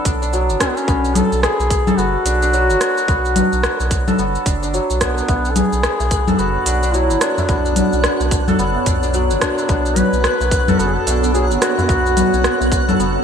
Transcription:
Already playing: santur F#3 A3 B3 A4, duduk D4
0.05 sub bass B1, santur D4, kick, open hi-hat, shaker
0.22 santur D4, shaker
0.33 santur F#3, shaker
0.49 sub bass F#1, shaker
0.60 duduk C#4, santur D4, kick, cross-stick, open hi-hat, shaker
0.69 duduk B3
0.77 duduk C#4, shaker
0.88 sub bass B1, santur B3, kick, shaker
1.05 shaker
1.16 duduk A4, open hi-hat, low conga, shaker
1.32 sub bass B1, shaker
1.42 duduk G#4, cross-stick, shaker
1.60 sub bass B1, shaker
1.71 kick, open hi-hat, shaker
1.87 santur A4, low conga, shaker
1.98 sub bass F#1, santur B3, duduk F#4, shaker
2.25 sub bass B1, santur D4, open hi-hat, shaker
2.42 santur D4, shaker
2.53 santur F#3, shaker
2.69 sub bass F#1, shaker
2.81 santur D4, cross-stick, open hi-hat, shaker
2.98 shaker
3.08 sub bass B1, santur B3, kick, shaker
3.25 shaker
3.36 open hi-hat, low conga, shaker
3.53 sub bass B1, shaker
3.63 cross-stick, shaker
3.80 sub bass B1, shaker
3.91 kick, open hi-hat, shaker
4.07 santur A4, low conga, shaker
4.19 sub bass F#1, santur B3, shaker
4.35 shaker
4.46 sub bass F#1, santur D4, kick, open hi-hat, shaker
4.63 santur D4, shaker
4.74 santur F#3, shaker
4.90 sub bass B1, shaker
5.01 duduk B3, santur D4, kick, cross-stick, open hi-hat, shaker
5.18 shaker
5.28 sub bass B1, santur B3, ambient pad B3 F#4 C#5, synth texture F#5, kick, tabla tin, shaker
5.45 shaker
5.51 duduk A4
5.56 duduk G#4, open hi-hat, low conga, shaker
5.73 sub bass B1, shaker
5.83 cross-stick, shaker
6.00 sub bass B1, tabla tin, shaker
6.11 kick, open hi-hat, shaker
6.28 santur A4, low conga, tabla ge, shaker
6.33 duduk G#4
6.38 sub bass F#1, santur B3, duduk F#4, shaker
6.66 sub bass B1, santur D4, open hi-hat, tabla na, shaker
6.83 santur D4, shaker
6.94 santur F#3, duduk E4, shaker
7.10 sub bass F#1, shaker
7.21 santur D4, duduk D4, cross-stick, open hi-hat, tabla tin, shaker
7.38 tabla na, tabla ge, shaker
7.49 sub bass B1, santur B3, kick, tabla tin, shaker
7.65 shaker
7.76 open hi-hat, low conga, shaker
7.93 sub bass B1, shaker
8.04 cross-stick, shaker
8.20 sub bass B1, tabla tin, shaker
8.31 kick, open hi-hat, shaker
8.48 santur A4, low conga, tabla ge, shaker
8.58 sub bass F#1, santur B3, shaker
8.76 tabla tin
8.86 sub bass B1, santur D4, kick, open hi-hat, tabla ge, shaker
9.03 santur D4, shaker
9.14 santur F#3, shaker
9.30 sub bass F#1, shaker
9.41 duduk D4, santur D4, kick, cross-stick, open hi-hat, shaker
9.58 tabla na, tabla tin, shaker
9.69 sub bass B1, santur B3, kick, tabla tin, shaker
9.86 shaker
9.96 duduk B4, open hi-hat, low conga, shaker
10.13 sub bass B1, shaker
10.24 cross-stick, shaker
10.40 sub bass B1, tabla tin, shaker
10.51 kick, open hi-hat, shaker
10.68 santur A4, low conga, tabla ge, shaker
10.79 sub bass F#1, santur B3, duduk A4, shaker
10.87 duduk G#4
10.95 duduk A4
11.07 sub bass B1, santur D4, open hi-hat, tabla na, shaker
11.23 santur D4, shaker
11.34 santur F#3, duduk G#4, shaker
11.51 sub bass F#1, shaker
11.61 santur D4, duduk F#4, cross-stick, open hi-hat, tabla tin, shaker
11.78 tabla na, tabla ge, shaker
11.88 sub bass B1, santur B3, kick, tabla tin, shaker
12.06 shaker
12.16 open hi-hat, tabla na, low conga, shaker
12.33 sub bass B1, shaker
12.44 cross-stick, shaker
12.60 sub bass B1, tabla tin, shaker
12.71 kick, open hi-hat, tabla na, shaker
12.88 santur A4, low conga, tabla ge, shaker
12.99 sub bass F#1, santur B3, shaker
13.16 tabla tin

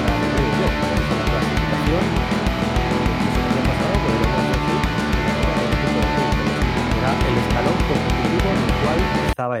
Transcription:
0.08 picked electric bass A1, distorted electric guitar D3 A3 D4, kick, open hi-hat
0.23 picked electric bass D2, snare
0.37 picked electric bass D2, distorted electric guitar D3 A3 D4, kick, open hi-hat
0.52 picked electric bass D2, snare
0.67 picked electric bass D2, distorted electric guitar D3 A3 D4, kick, open hi-hat
0.82 picked electric bass D2, snare
0.97 picked electric bass D2, distorted electric guitar D3 A3 D4, kick, open hi-hat
1.11 picked electric bass D2, snare
1.27 picked electric bass D2, distorted electric guitar D3 A3 D4, kick, open hi-hat
1.42 picked electric bass D2, snare
1.57 picked electric bass D#2, distorted electric guitar D3 A3 D4, kick, open hi-hat
1.72 snare
1.86 picked electric bass E1, distorted electric guitar E2 B2 E3, kick, open hi-hat
2.01 picked electric bass E1, snare
2.16 picked electric bass E1, distorted electric guitar E2 B2 E3, kick, open hi-hat
2.31 snare
2.46 picked electric bass B1, distorted electric guitar E2 B2 E3, kick, open hi-hat
2.61 picked electric bass E1, snare
2.76 picked electric bass E1, distorted electric guitar E2 B2 E3, kick, open hi-hat
2.90 picked electric bass E1, snare
3.06 picked electric bass E1, distorted electric guitar E2 B2 E3, kick, open hi-hat
3.20 picked electric bass E1, snare
3.34 picked electric bass E1, distorted electric guitar E2 B2 E3, kick, open hi-hat
3.51 picked electric bass E1, snare
3.64 picked electric bass E1, distorted electric guitar E2 B2 E3, kick, open hi-hat
3.80 picked electric bass E1, snare
3.94 picked electric bass C#2, distorted electric guitar E2 B2 E3, kick, open hi-hat
4.09 snare
4.22 picked electric bass D2, distorted electric guitar D3 A3 D4, kick, open hi-hat
4.38 picked electric bass D2, snare
4.53 picked electric bass D2, distorted electric guitar D3 A3 D4, kick, open hi-hat
4.68 snare
4.84 picked electric bass A1, distorted electric guitar D3 A3 D4, kick, open hi-hat
4.98 picked electric bass D2, snare
5.12 picked electric bass D2, distorted electric guitar D3 A3 D4, kick, open hi-hat
5.28 picked electric bass D2, snare
5.43 picked electric bass D2, distorted electric guitar D3 A3 D4, kick, open hi-hat
5.57 picked electric bass D2, snare
5.72 picked electric bass D2, distorted electric guitar D3 A3 D4, kick, open hi-hat
5.87 picked electric bass D2, snare
6.03 picked electric bass D2, distorted electric guitar D3 A3 D4, kick, open hi-hat
6.17 picked electric bass D2, snare
6.32 picked electric bass D2, distorted electric guitar D3 A3 D4, kick, open hi-hat
6.47 snare
6.62 picked electric bass E1, distorted electric guitar E2 B2 E3, kick, open hi-hat
6.76 picked electric bass E1, snare
6.91 picked electric bass E1, distorted electric guitar E2 B2 E3, kick, open hi-hat
7.07 snare
7.21 picked electric bass B1, distorted electric guitar E2 B2 E3, kick, open hi-hat
7.36 picked electric bass E1, snare
7.50 picked electric bass E1, distorted electric guitar E2 B2 E3, kick, open hi-hat
7.66 picked electric bass E1, snare
7.80 picked electric bass E1, distorted electric guitar E2 B2 E3, kick, open hi-hat
7.95 picked electric bass E1, snare
8.10 picked electric bass E1, distorted electric guitar E2 B2 E3, kick, open hi-hat
8.24 picked electric bass E1, snare
8.39 picked electric bass E1, distorted electric guitar E2 B2 E3, kick, open hi-hat
8.53 picked electric bass E1, snare
8.69 picked electric bass E1, distorted electric guitar E2 B2 E3, kick, open hi-hat
8.84 snare
8.99 picked electric bass D2, distorted electric guitar D3 A3 D4, kick, open hi-hat
9.14 picked electric bass D2, snare
9.29 picked electric bass D2, distorted electric guitar A3 D4, kick, open hi-hat

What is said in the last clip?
la, no lo digo yo, lo dice la clasificación. E incluso el año pasado podríamos decir que la Roma era un equipo de Conference League, que era el escalón competitivo en el cual estaba